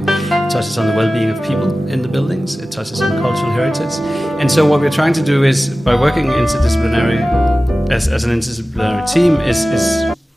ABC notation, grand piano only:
X:1
M:4/4
L:1/16
Q:"Swing" 1/4=165
K:Gmix
V:1 name="Grand piano"
z16 | z16 | z8 z2 D E F G A B | z16 |
z16 | z16 | z16 |]
V:2 name="Grand piano"
[G,,D,F,A,B,]8 [D,E,G,A,]8 | [G,,D,F,A,B,]6 [E,G,B,]8- [E,G,B,]2 | [G,,D,F,A,B,]8- [G,,D,F,A,B,]2 [E,G,B,]6 | [G,,D,F,A,B,]8 [E,G,B,]8 |
z12 [D,G,CFA]2 z2 | [E,A,DGB]2 z2 [G,CFBd]2 z8 z2 | z8 z2 [G,CFBd]2 z2 [E,A,DGd]2 |]